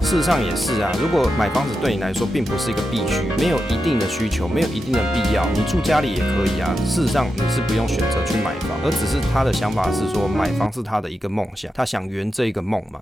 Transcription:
Already playing: G#2 A#3 C4 D#4 F4
0.00 G#1 G#2 F3 A#3 C4 D#4 F4, kick
0.31 G#2 F3 A#3 C4, snare, hi-hat pedal, ride
0.50 G#3 A#3 C4 D#4 F4, ride
0.62 C2 G#2 F3 A#3 C4 D#4 G4, ride
0.66 C#5
0.85 A#3 D#4 F4 C5
0.93 G#2 F3 A#3 C4 D#4 A#4, snare, hi-hat pedal, ride
1.24 D2 D3 F3 G#3 C4 D4 F4 G#4, ride
1.55 D3 G#3 C4 F4, snare, hi-hat pedal, ride
1.74 F3 A3 B3 D4 G4, ride
1.85 G1 G2 F3 B3 D4, ride
2.16 G2 F3 B3 D4, snare, hi-hat pedal, ride
2.46 C2 C3 D#3 G3 A#3 C4 D#4 G4, ride
2.77 C3 G3 A#3 D#4, snare, hi-hat pedal, ride
2.96 G3 A#3 C4 D#4 G4, muted upright bass stroke, ride
3.08 G1 C3 G3 A#3 C4 D#4 G4 A#4 D#5, ride
3.30 A#3 D#4 G4 C#5
3.38 C3 G3 A#3 D#4 G4 C5, snare, hi-hat pedal, ride
3.58 ride
3.69 D#2 D#3 F#3 A#3 C#4 D#4 F4 F#4 C#5, ride
3.99 D#3 A#3 C#4 F#4, snare, hi-hat pedal, ride
4.20 ride
4.31 D2 D3 C4 E4 F#4, ride
4.50 F#3 A3 C4 D4 E4
4.62 D3 C4 E4 F#4, snare, hi-hat pedal, ride
4.82 ride
4.92 C#2 C#3 F3 C4 D#4 G#4 C5 F5, ride
5.13 snare
5.24 C2 C#3 F3 C4 D#4, snare, hi-hat pedal, ride
5.43 F3 G#3 C4 C#4 D#4, ride
5.54 G#1 C#3 F3 G#3 C4 D#4 F4 C#5, snare, ride
5.74 G#3 D#4 F4 C#5, kick
5.85 C#3 F3 G#3 C4 D#4 F4 C5, snare, hi-hat pedal, ride
6.16 C2 C3 F#3 A#3 D#4 F#4 C5, ride
6.46 C3 F#3 A#3 D#4, snare, hi-hat pedal, ride
6.65 F#3 A3 B3 D#4 F4, ride
6.77 B1 B2 A3 D#4 F4, ride
7.07 B2 A3 D#4 F4, snare, hi-hat pedal, ride
7.37 A#1 G#3 A#3 C4 C#4 F4 G#4 C5, ride
7.69 A#3 C#4 G#4 C5, snare, hi-hat pedal, ride
7.88 G#3 A#3 C4 C#4 F4, ride
7.99 C#2 G#3 A#3 C#4 F4 G#4 C5 C#5, ride
8.30 C#2 G#3 A#3 C#4 F4 G#4 C5, snare, hi-hat pedal, ride
8.52 F3 C4 C#4 G#4
8.61 D#2 D#3 F3 A#3 C#4 G4 C5, ride
8.92 D#3 C#4 G4 C5, snare, hi-hat pedal, ride
9.11 kick, ride
9.22 A#1 D#3 C#4 G4 C5, snare, ride
9.42 kick
9.53 D#3 C#4 G4 C5, snare, hi-hat pedal, ride
9.72 ride
9.84 D#2 D#3 G3 A#3 D4 D#4 F4 F#4, ride
10.14 D2 D#3 G3 D4 F4, hi-hat pedal, ride
10.33 D#3 G3 D4 D#4 F4
10.45 A#1 D#3 G3 C#4 D4 F4, ride

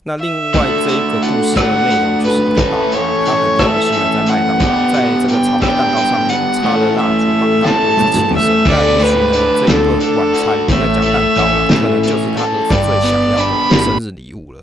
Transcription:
0.20 E5
0.54 D3 A3 D4 F#4 A4, kick, closed hi-hat
0.88 D4 F#4 A4, closed hi-hat
1.21 A3 D4 F#4 A4 F#5, closed hi-hat
1.56 D3 A3 D4 F#4 A4 F#5, kick, cross-stick, closed hi-hat
1.89 A3 D4 F#4 A4, closed hi-hat
2.24 D4 F#4 A4 B4, closed hi-hat
2.57 A2 E3 A3 C#4 E4 A4, kick, closed hi-hat
2.92 A3 C#4 E4 A4 C#5, closed hi-hat
3.25 A3 C#4 E4, closed hi-hat
3.59 A2 E3 A3 C#4 E4 A4 E5, kick, cross-stick, closed hi-hat
3.92 A3 C#4 E4 A4, closed hi-hat
4.26 A3 C#4 E4 A4 F#5, closed hi-hat
4.60 G2 D3 G3 B3 D4 G4 B4, kick, closed hi-hat
4.94 D4 G4 B4, closed hi-hat
5.28 G3 D4 G4 B4 G5, closed hi-hat
5.62 G2 D3 G3 B3 D4 G4 B4 G5, kick, cross-stick, closed hi-hat
5.97 G3 D4 G4 B4, closed hi-hat
6.29 G4 B4 F#5, closed hi-hat
6.33 D4
6.64 A2 E3 A3 C#4 E4 A4
6.97 A3 C#4 E4 E5
7.30 A3 C#4 E4 A4
7.64 A2 E3 A3 C#4 E4 A4 A5, snare
7.97 A3 C#4 E4 A4, high tom
8.14 mid tom
8.31 A3 C#4 E4 A4, mid tom
8.36 E5
8.65 D2 D3 A3 D4 F#4 A4, kick, crash
8.69 D5
8.99 A3 B4, closed hi-hat
9.33 A3 D4 F#4 A4, closed hi-hat
9.67 D2 D3 A3 D4 F#4 A4, snare, closed hi-hat
10.00 D4 A4, closed hi-hat
10.34 D4 F#4 A4, closed hi-hat
10.68 A1 A2 E3 A3 C#4 E4 A4 E5, kick, closed hi-hat
11.02 A3, closed hi-hat
11.35 A1 A3 C#4 E4 A4, closed hi-hat
11.68 A2 E3 A3 C#4 E4 A4, snare, closed hi-hat
12.03 C#4, closed hi-hat
12.37 A3 C#4 E4 A4, closed hi-hat
12.70 G1 G2 G3 D4 G4 B4 D5, kick, closed hi-hat
13.03 B3, closed hi-hat
13.36 G3 D4 G4 B4 B5, closed hi-hat
13.71 G1 G3 D4 G4 B4, snare, closed hi-hat

